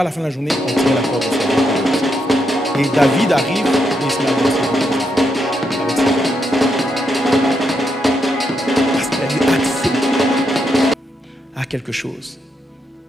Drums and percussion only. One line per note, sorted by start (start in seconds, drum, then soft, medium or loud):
0.50 kick loud
0.50 closed hi-hat medium
0.68 closed hi-hat medium
0.77 snare medium
0.86 snare loud
0.86 closed hi-hat medium
0.95 snare medium
1.04 kick medium
1.04 closed hi-hat medium
1.13 closed hi-hat soft
1.21 closed hi-hat medium
1.31 snare soft
1.40 snare soft
1.40 closed hi-hat medium
1.49 snare soft
1.57 snare loud
1.57 closed hi-hat medium
1.67 snare medium
1.75 kick medium
1.75 closed hi-hat medium
1.85 snare soft
1.93 kick loud
1.93 closed hi-hat medium
2.02 snare soft
2.12 closed hi-hat medium
2.30 snare loud
2.30 closed hi-hat medium
2.48 snare soft
2.48 closed hi-hat medium
2.65 closed hi-hat medium
2.75 kick medium
2.84 closed hi-hat medium
2.93 snare soft
3.02 snare medium
3.02 closed hi-hat medium
3.11 snare medium
3.19 kick medium
3.19 closed hi-hat medium
3.29 closed hi-hat soft
3.37 kick medium
3.37 closed hi-hat medium
3.55 closed hi-hat medium
3.65 snare medium
3.73 snare loud
3.73 closed hi-hat medium
3.84 snare medium
3.91 kick medium
3.91 closed hi-hat medium
4.01 closed hi-hat soft
4.09 closed hi-hat medium
4.19 snare soft
4.27 snare soft
4.27 closed hi-hat medium
4.37 snare soft
4.45 snare medium
4.45 closed hi-hat medium
4.55 snare medium
4.63 kick medium
4.63 closed hi-hat medium
4.73 snare soft
4.81 kick loud
4.81 closed hi-hat medium
4.91 snare soft
5.00 closed hi-hat medium
5.17 snare loud
5.17 closed hi-hat medium
5.35 snare soft
5.35 closed hi-hat medium
5.52 closed hi-hat medium
5.63 kick medium
5.71 kick medium
5.71 closed hi-hat medium
5.89 closed hi-hat medium
5.98 snare soft
6.06 snare loud
6.06 closed hi-hat medium
6.17 snare soft
6.25 kick loud
6.25 closed hi-hat medium
6.42 closed hi-hat medium
6.52 snare soft
6.61 snare loud
6.61 closed hi-hat medium
6.71 snare medium
6.79 kick loud
6.79 closed hi-hat medium
6.88 closed hi-hat soft
6.96 closed hi-hat medium
7.07 snare soft
7.15 snare soft
7.15 closed hi-hat medium
7.25 snare soft
7.32 snare loud
7.32 closed hi-hat medium
7.43 snare medium
7.51 kick medium
7.51 closed hi-hat medium
7.60 snare soft
7.69 kick loud
7.69 closed hi-hat medium
7.78 snare soft
7.87 closed hi-hat medium
8.04 snare loud
8.04 closed hi-hat medium
8.23 snare soft
8.23 closed hi-hat medium
8.40 closed hi-hat medium
8.49 kick medium
8.58 closed hi-hat medium
8.67 snare soft
8.76 snare loud
8.76 closed hi-hat medium
8.86 snare soft
8.94 kick medium
8.94 closed hi-hat medium
9.03 closed hi-hat soft
9.12 kick loud
9.12 closed hi-hat medium
9.30 closed hi-hat medium
9.40 snare medium
9.48 snare medium
9.48 closed hi-hat medium
9.58 snare medium
9.66 kick medium
9.66 closed hi-hat medium
9.76 closed hi-hat soft
9.84 closed hi-hat medium
9.94 snare soft
10.02 snare soft
10.02 closed hi-hat medium
10.12 snare soft
10.19 snare medium
10.19 closed hi-hat medium
10.30 snare medium
10.37 kick medium
10.37 closed hi-hat medium
10.47 snare soft
10.56 kick loud
10.56 closed hi-hat medium
10.66 snare soft
10.74 snare medium
10.74 closed hi-hat medium
10.78 snare medium
10.78 closed hi-hat medium
10.83 snare medium
10.83 closed hi-hat medium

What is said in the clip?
à la fin de la journée, on tirait la corde, on savait que le sacrificateur. Et David arrive et il se met à danser dans la présence de l'arche avec ses hommes. Pourquoi? Parce qu'il a eu accès à quelque chose.